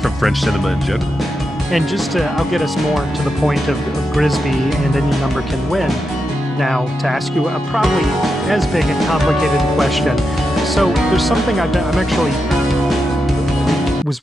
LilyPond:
<<
  \new Staff \with { instrumentName = "Synth keys" } { \time 4/4 \key fis \major \tempo 4 = 154 r1 | r1 | r1 | r1 |
r1 | <fis' gis' ais'>2.~ <fis' gis' ais'>8 <d' fis' cis''>8~ | <d' fis' cis''>1 | <b dis' ais'>1 |
<cis' eis' b'>1 | }
  \new Staff \with { instrumentName = "Clean electric guitar" } { \time 4/4 \key fis \major cis8 b8 gis'8 cis'8 eis8 gis'8 cis'8 gis'8 | fis,8 ais8 fis'16 gis'16 cis'8 fis8 gis'8 cis'8 d8 | d8 a8 fis'8 cis'8 fis8 fis'8 cis'8 fis'8 | b,8 ais8 fis'8 dis'8 fis8 fis'8 dis'8 fis'8 |
cis8 b8 fis'16 gis'16 cis'8 eis8 gis'8 cis'8 gis'8 | <fis, gis'>8 ais8 fis'16 gis'16 ais8 cis'8 gis'8 cis'8 d8 | <d fis'>8 a8 fis'8 a8 cis'8 fis'8 cis'8 a8 | <b, fis'>8 ais8 fis'8 ais8 dis'8 fis'8 dis'8 ais8 |
<cis gis'>8 b8 gis'8 b8 cis'8 gis'8 cis'8 b8 | }
  \new Staff \with { instrumentName = "Twelve-string acoustic guitar" } { \time 4/4 \key fis \major r1 | <fis gis cis' gis' ais'>8. <cis' gis' ais'>8. <gis cis' gis' ais'>4~ <gis cis' gis' ais'>16 <cis' gis' ais'>16 <gis cis' gis' ais'>8 <a cis' fis' a'>8 | <d a cis' fis' a'>8. <cis' fis' a'>8. <a cis' fis' a'>4~ <a cis' fis' a'>16 <cis' fis' a'>16 <a cis' fis' a'>8 <a cis' fis' a'>8 | <b, dis fis b dis' ais'>8. <fis b dis' ais'>8. <fis b dis' ais'>4~ <fis b dis' ais'>16 <fis b dis' ais'>16 <fis b dis' ais'>8 <fis b dis' ais'>8 |
<cis gis b eis' gis'>8. <b eis' gis'>8. <gis b eis' gis'>4~ <gis b eis' gis'>16 <b eis' gis'>16 <gis b eis' gis'>8 <gis b eis' gis'>8 | <fis gis cis' fis' ais'>8. <cis' fis' ais'>4.~ <cis' fis' ais'>16 <gis cis' fis' ais'>8 <gis cis' fis' ais'>8 <a cis' fis' a'>8 | <d a cis' fis' a'>8. <cis' fis' a'>4.~ <cis' fis' a'>16 <a cis' fis' a'>8 <a cis' fis' a'>8 <a cis' fis' a'>8 | <b, dis fis b dis' ais'>8. <fis b dis' ais'>4.~ <fis b dis' ais'>16 <fis b dis' ais'>8 <fis b dis' ais'>8 <fis b dis' ais'>8 |
<cis gis b eis' b'>8. <b eis' b'>4.~ <b eis' b'>16 <gis b eis' b'>8 <gis b eis' b'>8 <gis b eis' b'>8 | }
  \new Staff \with { instrumentName = "Fingered electric bass" } { \clef bass \time 4/4 \key fis \major cis,8 cis,8 cis,8 cis,8 cis,8 cis,8 eis,8 eis,,8 | fis,,8 fis,,8 fis,,8 fis,,8 fis,,8 fis,,8 ais,,8 d,8~ | d,8 d,8 d,8 d,8 d,8 d,8 d,8 a,,8 | b,,8 b,,8 b,,8 b,,8 b,,8 b,,8 dis,8 b,,8 |
r1 | fis,,8 fis,,8 fis,,8 fis,,8 fis,,8 fis,,8 ais,,8 d,8~ | d,8 d,8 d,8 d,8 d,8 d,8 d,8 a,,8 | b,,8 b,,8 b,,8 b,,8 b,,8 b,,8 dis,8 b,,8 |
cis,8 cis,8 cis,8 cis,8 cis,8 cis,8 eis,8 eis,,8 | }
  \new DrumStaff \with { instrumentName = "Drums" } \drummode { \time 4/4 <hh bd>8 hh8 <hh sn>8 hh8 <hh bd>8 <hh bd>8 <hh sn>8 <hh bd>8 | <hh bd>8 hh8 <hh sn>8 <hh bd>8 <hh bd sn>8 hh8 <hh sn>8 <hh bd>8 | hh8 hh8 <hh sn>8 hh8 hh8 <hh bd>8 <hh sn>8 <hh bd>8 | <hh bd>8 hh8 <hh sn>8 <hh bd>8 <hh bd sn>8 hh8 <hh sn>8 hh8 |
r4 r4 r4 r4 | <cymc bd>8 <hho hhp bd>8 <hho hhp sn>8 <hho hhp>8 <hho hhp bd sn>8 <hho hhp bd>8 <hho hhp sn>8 <hho hhp bd>8 | <hho hhp>8 <hho hhp bd>8 <hho hhp sn>8 <hho hhp>8 <hho hhp bd sn>8 <hho hhp bd>8 <hho hhp sn>8 <hho hhp bd>8 | <hho hhp bd>8 <hho hhp bd>8 <hho hhp sn>8 <hho hhp>8 <hho hhp bd>8 <hho hhp bd>8 <hho hhp sn>8 <hho hhp>8 |
<hho hhp bd>8 <hho hhp bd>8 <hho hhp sn>8 <hho hhp>8 <hho hhp bd sn>8 <hho hhp bd>8 <hho hhp sn>8 <hho hhp bd>8 | }
>>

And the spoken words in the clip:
from French cinema in general. And just to, I'll get us more to the point of, of Grisbi and any number can win now to ask you a probably as big and complicated a question. So there's something I've been, I'm actually was